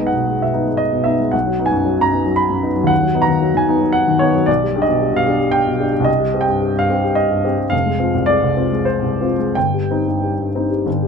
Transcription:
Already playing: B1 G#3 D#5
0.00 B3 D#4
0.07 F#5
0.13 B2
0.27 G#3
0.40 B2 E5
0.54 B3 D#4
0.67 G#3
0.77 D#5
0.92 B2
1.04 B3 D#4 E5
1.20 G#3
1.32 B1 F#5
1.46 F#3
1.59 B3 D#4
1.66 G#5
1.71 F#2
1.85 F#3
1.99 F#2 A#5
2.12 B3 D#4
2.26 F#3
2.36 B5
2.50 F#2
2.63 B3 D#4
2.76 F#3
2.84 D#2 F#5
3.02 F#3
3.14 B3 D#4
3.22 A#5
3.28 D#3
3.41 F#3
3.55 D#3 G#5
3.69 B3 D#4
3.81 F#3
3.93 F#5
4.08 D#3
4.19 B3 D#4 C#5
4.35 F#3
4.46 B1 D5
4.63 G3
4.75 D4 G4
4.82 D#5
4.87 B2
5.01 G3
5.13 B2 F5
5.27 D4 G4
5.40 G3
5.52 G5
5.67 B2
5.80 D4 G4
5.93 G3
6.00 C2
6.05 D#5
6.20 G3
6.34 C4 G4
6.41 G5
6.48 G2
6.62 G3
6.76 G2 F5
6.89 C4 G4
7.04 G3
7.15 D#5
7.31 G2
7.45 C4 G4
7.58 G3
7.70 F1 F5
7.86 G#3
8.00 C4 F4
8.15 C2
8.26 G#3 D5
8.42 C2
8.57 C4 F4
8.72 G#3
8.85 C5
9.02 C2
9.21 C4 F4
9.39 G#3
9.55 G1 G5
9.74 G3
9.91 C4 D#4
10.08 G2
10.23 G3
10.40 G2
10.55 C4 D#4
10.71 G3
10.86 G1
11.02 G3

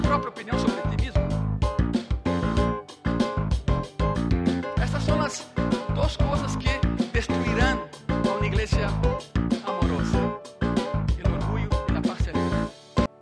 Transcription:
0.04 A#1 D4 G#4 C5, kick, closed hi-hat
0.36 muted hollow-body jazz guitar stroke, closed hi-hat
0.52 A#1 D4 G#4 C5, snare
0.67 D4 G#4 C5, snare, closed hi-hat
0.84 G#1
0.99 muted hollow-body jazz guitar stroke, kick, closed hi-hat
1.15 F1 D4 G#4 D5, kick
1.30 G#1, muted hollow-body jazz guitar stroke, closed hi-hat
1.62 D4 G#4 C5, kick, closed hi-hat
1.79 A#1, muted hollow-body jazz guitar stroke, kick
1.93 muted hollow-body jazz guitar stroke, snare, closed hi-hat
2.11 muted hollow-body jazz guitar stroke, kick
2.25 F2 D4 G#4 C5, open hi-hat
2.42 A1 D4 G#4 C5
2.57 A#1 D4 G#4 C5, kick, closed hi-hat
2.88 muted hollow-body jazz guitar stroke, closed hi-hat
3.05 A#1 D4 G#4 C5, snare
3.19 D4 G#4 C5, snare, closed hi-hat
3.37 G#1
3.51 muted hollow-body jazz guitar stroke, kick, closed hi-hat
3.68 F1 D4 G#4 C5, kick, snare
3.83 muted hollow-body jazz guitar stroke, closed hi-hat
3.99 G#1 D4 G#4 C5, kick
4.15 A#1, muted hollow-body jazz guitar stroke, closed hi-hat
4.31 F2, muted hollow-body jazz guitar stroke, kick
4.45 F2, muted hollow-body jazz guitar stroke, snare, closed hi-hat
4.63 D4 G#4 C5
4.76 G#1, muted hollow-body jazz guitar stroke, kick, open hi-hat
4.93 A1, muted hollow-body jazz guitar stroke
5.08 A#1 D4 G#4 C5, kick, closed hi-hat
5.40 muted hollow-body jazz guitar stroke, closed hi-hat
5.56 A#1 D4 G#4 C5, snare
5.70 D4 G#4 C5, snare, closed hi-hat
5.89 G#1
6.03 muted hollow-body jazz guitar stroke, kick, closed hi-hat
6.19 F1 D4 G#4 D5, kick, snare
6.34 G#1, muted hollow-body jazz guitar stroke, closed hi-hat
6.66 D4 G#4 C5, kick, closed hi-hat
6.83 A#1, muted hollow-body jazz guitar stroke, kick
6.97 muted hollow-body jazz guitar stroke, snare, closed hi-hat
7.15 muted hollow-body jazz guitar stroke, kick
7.29 F2 D4 G#4 C5, open hi-hat
7.45 A1 D4 G#4 C5
7.61 A#1 D4 G#4 C5, kick, closed hi-hat
7.93 muted hollow-body jazz guitar stroke, closed hi-hat
8.09 A#1 D4 G#4 C5, snare
8.24 D4 G#4 C5, snare, closed hi-hat
8.40 G#1
8.55 muted hollow-body jazz guitar stroke, kick, closed hi-hat
8.72 F1 D4 G#4 C5, kick
8.87 G#1, muted hollow-body jazz guitar stroke, closed hi-hat
9.03 D4 G#4 C5, kick
9.18 muted hollow-body jazz guitar stroke, closed hi-hat
9.35 A#1, muted hollow-body jazz guitar stroke, kick
9.50 muted hollow-body jazz guitar stroke, snare, closed hi-hat
9.67 D4 G#4 C5
9.82 F2, muted hollow-body jazz guitar stroke, kick, open hi-hat
9.98 A1, muted hollow-body jazz guitar stroke
10.13 A#1 D4 G#4 C5, kick, closed hi-hat
10.45 muted hollow-body jazz guitar stroke, closed hi-hat
10.61 A#1 D4 G#4 C5, snare
10.77 D4 G#4 C5, snare, closed hi-hat
10.94 G#1
11.08 muted hollow-body jazz guitar stroke, kick, closed hi-hat
11.24 F1 D4 G#4 D5, kick
11.40 G#1, muted hollow-body jazz guitar stroke, closed hi-hat
11.71 D4 G#4 C5, kick, closed hi-hat
11.88 A#1, muted hollow-body jazz guitar stroke, kick
12.03 muted hollow-body jazz guitar stroke, snare, closed hi-hat
12.20 muted hollow-body jazz guitar stroke, kick
12.33 F2 D4 G#4 C5, open hi-hat
12.51 A1 D4 G#4 C5
12.97 A#1 D4 G#4 C5, kick, snare, crash

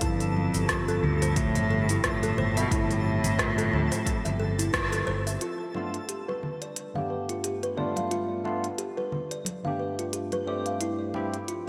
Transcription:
Already playing: A4 A5
0.01 G1 F2 F3 C4 E4 G4, kick, closed hi-hat, cabasa
0.20 closed hi-hat, cabasa
0.37 high conga
0.54 G1, cabasa
0.69 F4, kick, cross-stick, closed hi-hat, cabasa
0.88 A4, cabasa
1.03 D2 G2, high conga, low conga
1.22 C5, closed hi-hat, cabasa
1.36 A2, kick, closed hi-hat, cabasa
1.55 G1 E5, closed hi-hat, high conga, low conga, cabasa
1.71 A4, muted conga
1.89 G2 E4, closed hi-hat, cabasa
2.04 G1 A2 F4, kick, cross-stick, closed hi-hat, high conga, cabasa
2.23 A4, closed hi-hat, muted conga, cabasa
2.37 G1 C5, low conga
2.56 B2 E5, closed hi-hat, high conga, cabasa
2.71 G1 A2 E4, kick, closed hi-hat, muted conga, cabasa
2.91 closed hi-hat, muted conga, cabasa
3.06 high conga
3.24 G1, closed hi-hat, cabasa
3.39 F4, kick, cross-stick, closed hi-hat, cabasa
3.58 A4, closed hi-hat, cabasa
3.73 D2, high conga, low conga
3.91 C5, closed hi-hat, cabasa
4.06 kick, closed hi-hat, muted conga, high conga, cabasa
4.25 G1 E5, closed hi-hat, muted conga, low conga, cabasa
4.40 A4, high conga
4.59 E4, closed hi-hat, cabasa
4.73 G1 F4, kick, cross-stick, closed hi-hat, cabasa
4.92 A4, closed hi-hat, high conga, cabasa
5.07 G1 C5, muted conga
5.27 E5, closed hi-hat, cabasa
5.41 G3 D4 F4 A4 B4, closed hi-hat
5.74 G2 A3 B3 D4 F4, muted conga, high conga
5.94 closed hi-hat
6.09 G4, closed hi-hat
6.28 B4, muted conga
6.43 high conga, low conga
6.62 D5, closed hi-hat
6.76 closed hi-hat
6.94 G2 A3 B3 D4 F5, high conga, low conga
6.98 G4
7.10 B4
7.29 F4, closed hi-hat
7.44 G4, closed hi-hat
7.63 B4, closed hi-hat
7.76 G2 A3 B3 D4 F4 D5, low conga
7.96 F5, closed hi-hat, muted conga, high conga
8.11 F4, closed hi-hat
8.43 G2 A3 B3 D4 F4, muted conga, high conga
8.64 closed hi-hat
8.78 G4, closed hi-hat
8.97 B4, muted conga
9.12 low conga
9.31 D5, closed hi-hat
9.45 closed hi-hat, high conga
9.63 G2 A3 B3 D4 F5, low conga
9.68 G4
9.80 B4
9.99 F4, closed hi-hat
10.13 G4, closed hi-hat
10.32 B4, closed hi-hat, high conga
10.46 G2 A3 C4 G4 D5
10.66 F5, closed hi-hat
10.81 G2 F3 C4 E4 G4, closed hi-hat
11.14 G2 A3 C4 E4 G4, muted conga, high conga
11.34 closed hi-hat
11.48 F4, closed hi-hat

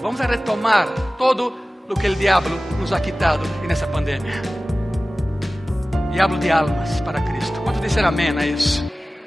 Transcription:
Already playing: A#1 F2 C4 F4 A#4 C5
0.12 snare, closed hi-hat
0.22 C4 F4 A#4 C5, kick, closed hi-hat
0.37 closed hi-hat
0.47 C4 F4 A#4 C5, snare, closed hi-hat
0.61 closed hi-hat
0.71 C4 F4 A#4 C5, closed hi-hat
0.86 closed hi-hat
0.97 kick, snare
1.96 C2 G4 G5, kick, closed hi-hat, crash, downlifter
2.22 closed hi-hat
2.35 closed hi-hat
2.45 E4 E5, snare, closed hi-hat
2.70 A1 E3 G3 C4, kick, closed hi-hat
2.95 D4 D5, kick, closed hi-hat
3.20 G1 C4 C5, kick, closed hi-hat
3.45 snare, closed hi-hat
3.69 F1 D4 D5, kick, open hi-hat
3.85 closed hi-hat
3.95 G1, kick, closed hi-hat
4.19 G3 A3 A#3, closed hi-hat
4.33 closed hi-hat
4.45 snare, closed hi-hat
4.69 A1, kick, closed hi-hat
4.94 kick, closed hi-hat
5.19 G1, kick, closed hi-hat
5.43 snare, closed hi-hat
5.68 C2, kick, open hi-hat
5.83 closed hi-hat
5.93 D2 D3 F3 A3 D4 F4 F5, kick, closed hi-hat
6.18 closed hi-hat
6.32 closed hi-hat
6.42 D4 D5, snare, closed hi-hat
6.67 A1 F3 A3 D4 F4 F5, kick, closed hi-hat
6.92 kick, closed hi-hat
7.17 A1 A4 A5, kick, closed hi-hat
7.41 E3 E4 A4 A5, snare, closed hi-hat
7.66 C2 G4 G5, kick, open hi-hat
7.81 closed hi-hat
7.90 D2 D3 A#3 C4 D4 F4 F5, kick, closed hi-hat
8.05 snare
8.16 closed hi-hat
8.30 closed hi-hat
8.41 snare, closed hi-hat
8.66 E2, kick, closed hi-hat

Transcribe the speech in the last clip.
Vamos a retomar todo o que o diabo nos ha quitado nessa pandemia. Diabo de almas para Cristo. Quantos disseram amém a isso?